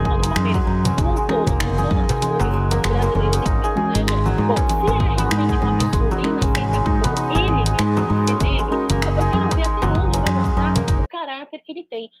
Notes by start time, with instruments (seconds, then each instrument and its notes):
Already playing: fretless electric bass F#1, santur F#3 G#3 A#3 C#4 D#4
0.05 santur G#4, kick
0.23 santur D#4, closed hi-hat, darbuka ka, shaker
0.36 fretless electric bass F#2, santur G#3, finger snap, closed hi-hat, low conga, shaker
0.54 santur F#3, kick, shaker
0.67 fretless electric bass F#2, santur D#4, darbuka ka
0.85 santur C#4, closed hi-hat, darbuka dum, low conga, shaker
0.98 fretless electric bass F#1, santur G#3, kick, closed hi-hat, shaker
1.16 santur G#3, shaker
1.28 synth keys G#3 C#4 F#4 A#4, santur D#4, finger snap, low conga
1.46 fretless electric bass F#1, synth keys G#3 G#4, santur A#3, kick, closed hi-hat, darbuka dum, shaker
1.60 santur D#4, finger snap, closed hi-hat, shaker
1.78 santur G#4, low conga, shaker
1.91 fretless electric bass F#2, santur G#4, kick
2.09 santur D#4, closed hi-hat, darbuka tek, darbuka dum, shaker
2.22 santur G#3, closed hi-hat, low conga, shaker
2.40 fretless electric bass F#1, santur F#3, darbuka tek, shaker
2.53 santur G#3
2.71 santur A#3, closed hi-hat, darbuka tek, low conga, shaker
2.84 fretless electric bass F#1, santur G#3, finger snap, closed hi-hat, darbuka tek, shaker
3.02 santur A#3, darbuka tek, shaker
3.15 fretless electric bass F#1, santur C#4, low conga
3.33 santur D#4, closed hi-hat, darbuka ka, shaker
3.46 fretless electric bass G#1, santur D#4, kick, closed hi-hat, shaker
3.64 santur G#4, darbuka ka, shaker
3.75 synth keys G#3 C#4 F#4 A#4, santur G#4, low conga
3.94 fretless electric bass G#1, synth keys G#3 C#4 F#4 G#4, santur D#4, closed hi-hat, shaker
4.08 santur G#3, finger snap, closed hi-hat, shaker
4.25 santur F#3, low conga, shaker
4.38 fretless electric bass G#2, santur D#4
4.56 santur C#4, kick, closed hi-hat, darbuka tek, shaker
4.69 santur G#3, closed hi-hat, low conga, shaker
4.87 fretless electric bass G#1, santur G#3, darbuka tek, shaker
5.00 santur D#4, kick
5.18 santur B3, closed hi-hat, darbuka ka, low conga, shaker
5.31 fretless electric bass G#2, santur D#4, finger snap, closed hi-hat, shaker
5.49 santur G#4, kick, shaker
5.62 fretless electric bass G#2, santur G#4, darbuka ka, low conga
5.80 santur D#4, closed hi-hat, darbuka dum, shaker
5.93 fretless electric bass G#1, santur G#3, kick, closed hi-hat, shaker
6.11 santur F#3, low conga, shaker
6.23 synth keys G#3 C#4 F#4 A#4, santur D#4, finger snap
6.41 fretless electric bass G#1, synth keys G#3 C#4 G#4, santur C#4, kick, closed hi-hat, darbuka dum, shaker
6.55 santur G#3, finger snap, closed hi-hat, low conga, shaker
6.73 santur G#3, shaker
6.86 fretless electric bass G#2, santur D#4, kick
7.04 santur B3, closed hi-hat, darbuka tek, low conga, darbuka dum, shaker
7.17 santur D#4, closed hi-hat, shaker
7.35 fretless electric bass G#1, santur G#4, darbuka tek, shaker
7.48 santur G#4, low conga
7.66 santur D#4, closed hi-hat, shaker
7.79 fretless electric bass G#2, santur G#3, finger snap, closed hi-hat, darbuka tek, shaker
7.97 santur F#3, darbuka tek, low conga, shaker
8.10 fretless electric bass G#2, santur D#4
8.27 santur C#4, closed hi-hat, darbuka ka, shaker
8.40 fretless electric bass F#1, santur G#3, kick, closed hi-hat, low conga, shaker
8.59 santur G#3, darbuka ka, shaker
8.70 synth keys G#3 C#4 F#4 A#4, santur D#4
8.88 fretless electric bass F#1, synth keys G#3 C#4 G#4, santur A#3, closed hi-hat, low conga, shaker
9.02 santur D#4, finger snap, closed hi-hat, shaker
9.21 santur G#4, shaker
9.33 fretless electric bass F#2, santur G#4, low conga
9.51 santur D#4, kick, closed hi-hat, darbuka tek, shaker
9.64 santur G#3, closed hi-hat, shaker
9.82 fretless electric bass F#1, santur F#3, darbuka tek, low conga, shaker
9.95 santur D#4, kick
10.14 santur C#4, closed hi-hat, darbuka ka, shaker
10.26 fretless electric bass F#2, santur G#3, finger snap, closed hi-hat, low conga, shaker
10.44 santur G#3, kick, shaker
10.56 fretless electric bass F#2, santur D#4, darbuka ka
10.75 santur A#3, closed hi-hat, low conga, darbuka dum, shaker
10.88 fretless electric bass F#1, santur D#4, kick, closed hi-hat, shaker